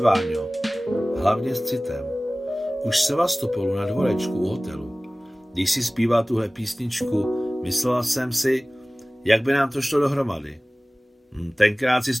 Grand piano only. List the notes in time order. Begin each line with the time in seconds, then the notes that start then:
Already playing: A#3 C#4 F#4
0.87 G#3 B3
0.94 E4 F#4
3.97 F#3 A#3
4.04 D#4 F#4
7.00 B3
7.12 D#4
7.23 F#4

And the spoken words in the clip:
Váňo, hlavně s citem. Už se vás topolu na dvorečku u hotelu. Když si zpíval tuhle písničku, myslela jsem si, jak by nám to šlo dohromady. Hm, tenkrát si